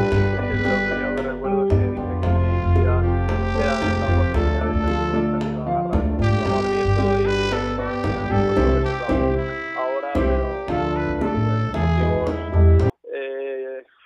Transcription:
Already playing: grand piano G3 G4 G5, steel-string acoustic guitar A3 D4, trumpet B4
0.10 upright bass G1, steel-string acoustic guitar B2 D3 G3 B3 G4, high bongo
0.37 steel-string acoustic guitar G3 B3 G4, grand piano B3 B4 D5, trumpet B4, high bongo
0.52 upright bass G1
0.64 grand piano G3 G4 G5, high bongo
0.91 steel-string acoustic guitar D3 G3 B3 G4, grand piano B3 B4 D5, high bongo
1.16 muted steel-string acoustic guitar stroke, high bongo
1.44 grand piano G3 G4 G5
1.68 upright bass G2, steel-string acoustic guitar D3 G3 B3 G4, grand piano B3 B4 D5, high bongo, low bongo
1.96 upright bass F2, steel-string acoustic guitar D3 G3 B3 G4, trumpet F4, high bongo
2.21 upright bass F1, steel-string acoustic guitar C3 F3 A3 C4 F4, grand piano F3 F4 F5, high bongo
2.48 steel-string acoustic guitar A3 C4 F4
2.63 upright bass F1
2.75 grand piano F3 F4 F5, high bongo
3.02 steel-string acoustic guitar F3 A3 C4 F4, trumpet G4
3.28 grand piano A3 A4 C5, muted steel-string acoustic guitar stroke, high bongo
3.54 grand piano A3 A4 C5
3.81 upright bass F1, steel-string acoustic guitar F3 A3 C4 F4, high bongo, low bongo
4.07 upright bass F1, grand piano F3 F4 F5, steel-string acoustic guitar F3 A3 C4 F4
4.34 upright bass D2, steel-string acoustic guitar D3 A3 D4 F4, trumpet A4, high bongo
4.60 grand piano A3 A4 D5, steel-string acoustic guitar A3 D4 F4, trumpet A4, high bongo
4.73 upright bass D2
4.87 grand piano F3 F4 F5, high bongo
5.13 grand piano A3 A4 D5, steel-string acoustic guitar A3 D4 F4, high bongo
5.39 muted steel-string acoustic guitar stroke, high bongo
5.66 grand piano F3 F4 F5
5.91 upright bass D2, steel-string acoustic guitar D3 A3 D4 F4, grand piano A3 A4 D5, high bongo, low bongo
6.18 upright bass G#1, steel-string acoustic guitar A3 D4 F4, trumpet G4, high bongo
6.43 upright bass G1, steel-string acoustic guitar B2 D3 G3 B3 G4, grand piano G3 G4 G5, high bongo
6.71 steel-string acoustic guitar G3 B3 G4
6.85 upright bass G1
6.98 grand piano G3 G4 G5, high bongo
7.23 steel-string acoustic guitar D3 G3 B3 G4, trumpet B4
7.50 grand piano B3 B4 D5, trumpet A4, muted steel-string acoustic guitar stroke, high bongo
7.78 grand piano B3 B4 D5, trumpet G4
8.03 upright bass G1, steel-string acoustic guitar D3 G3 B3 G4, high bongo, low bongo
8.29 upright bass G1, steel-string acoustic guitar D3 G3 B3 G4, grand piano G3 G4 G5, trumpet A4
8.56 upright bass C2, steel-string acoustic guitar E3 G3 C4, grand piano E4 G4 C5, low bongo
8.85 trumpet G4
9.08 upright bass C2, steel-string acoustic guitar E3 G3 C4, grand piano E4 G4 C5, low bongo
9.38 trumpet E4
10.15 upright bass C2, steel-string acoustic guitar E3 G3 C4, grand piano E4 G4 C5, trumpet G4, low bongo
10.67 upright bass D2, steel-string acoustic guitar D3 A3 D4 F4, grand piano F3 F4 F5, trumpet A4, high bongo
10.96 trumpet B4
11.08 upright bass D2
11.16 trumpet B4
11.21 grand piano A3 A4 D5, trumpet A4, high bongo
11.35 upright bass A1
11.72 upright bass E2, grand piano E3 E4 E5, trumpet G#4, muted steel-string acoustic guitar stroke, high bongo
11.98 steel-string acoustic guitar E3 G#3 B3 E4, grand piano G#3 G#4 B4
12.13 upright bass E2
12.25 steel-string acoustic guitar E3 G#3 B3 E4, trumpet E4, high bongo, low bongo
12.52 upright bass E2, steel-string acoustic guitar E3 G#3 B3 E4, grand piano G3 G4 A4
12.78 upright bass A1, steel-string acoustic guitar E3 G3 C4 E4, trumpet G4, high bongo

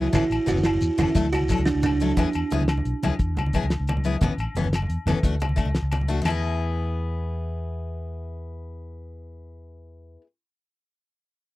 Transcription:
Already playing: kalimba F#4
0.13 fingered electric bass A1, steel-string acoustic guitar E3 B3 C#4 A4, kalimba E4, kick, closed hi-hat, high conga, low conga, low agogo, shekere
0.30 fingered electric bass A1, closed hi-hat, low agogo
0.46 fingered electric bass F#1, steel-string acoustic guitar E3 B3 C#4, kalimba F#4, muted steel-string acoustic guitar stroke, closed hi-hat, low conga, shekere
0.56 high conga, low conga, shekere
0.63 kalimba E4, snare, closed hi-hat, low agogo
0.74 low conga
0.81 fingered electric bass E2, closed hi-hat, low conga, shekere
0.98 fingered electric bass F#1, steel-string acoustic guitar E3 B3 C#4 A4, kalimba E4, closed hi-hat, high conga, low conga, low agogo, shekere
1.08 low conga
1.15 fingered electric bass D2, steel-string acoustic guitar F#3 A3 D4 A4, kick, closed hi-hat, shekere
1.24 low conga
1.32 fingered electric bass C#2, kalimba F#4, closed hi-hat, low conga, low agogo
1.41 high conga, low conga
1.49 steel-string acoustic guitar F#3 D4 A4, muted steel-string acoustic guitar stroke, kick, closed hi-hat, low conga, low agogo, shekere
1.58 fingered electric bass C#2, low conga
1.65 kalimba D4, snare, closed hi-hat
1.75 fingered electric bass C#2, low conga
1.83 kalimba D4, closed hi-hat, high conga, low agogo, shekere
1.92 low conga
2.00 steel-string acoustic guitar F#3 A3 D4 A4, closed hi-hat
2.17 fingered electric bass E2, steel-string acoustic guitar F#3 B3 E4 G#4, kick, closed hi-hat, high conga, low conga, low agogo
2.33 fingered electric bass E2, closed hi-hat, low agogo
2.50 fingered electric bass C#2, steel-string acoustic guitar F#3 B3 E4 G#4, closed hi-hat, low conga
2.61 high conga, low conga
2.68 snare, closed hi-hat, low agogo
2.78 low conga
2.85 fingered electric bass B1, closed hi-hat, low conga
3.03 fingered electric bass C#2, steel-string acoustic guitar F#3 B3 E4 G#4, closed hi-hat, high conga, low conga, low agogo
3.19 fingered electric bass E2, kick, closed hi-hat
3.29 low conga
3.36 fingered electric bass C#2, closed hi-hat, low conga, low agogo
3.46 high conga, low conga
3.53 steel-string acoustic guitar F#3 B3 E4 G#4, kick, closed hi-hat, low agogo
3.63 fingered electric bass C#2, low conga
3.70 snare, closed hi-hat
3.80 fingered electric bass C#2
3.87 closed hi-hat, high conga, low agogo
3.97 low conga
4.04 steel-string acoustic guitar F#3 B3 E4 G#4, closed hi-hat
4.21 fingered electric bass A1, steel-string acoustic guitar E3 B3 C#4, muted steel-string acoustic guitar stroke, kick, closed hi-hat, high conga, low conga, low agogo
4.38 fingered electric bass A1, closed hi-hat, low agogo
4.55 fingered electric bass F#1, steel-string acoustic guitar E3 B3 C#4, closed hi-hat, low conga
4.64 high conga, low conga
4.73 snare, closed hi-hat, low conga, low agogo
4.82 low conga
4.89 fingered electric bass E2, closed hi-hat
5.06 fingered electric bass F#1, steel-string acoustic guitar E3 B3 C#4 A4, closed hi-hat, high conga, low conga, low agogo
5.15 low conga
5.23 fingered electric bass D2, steel-string acoustic guitar A3 D4 F#4, kick, closed hi-hat
5.32 low conga
5.40 fingered electric bass C#2, closed hi-hat, low conga, low agogo
5.49 high conga
5.56 steel-string acoustic guitar A3 D4 F#4, kick, closed hi-hat, low conga, low agogo
5.65 fingered electric bass C#2, low conga
5.75 snare, closed hi-hat
5.82 fingered electric bass C#2
5.92 closed hi-hat, high conga, low conga, low agogo
6.01 low conga
6.08 steel-string acoustic guitar A3 D4 F#4, closed hi-hat
6.22 fingered electric bass E2, steel-string acoustic guitar B3, muted steel-string acoustic guitar stroke, snare, crash
6.26 steel-string acoustic guitar E4, high conga, low agogo
6.30 steel-string acoustic guitar G#4

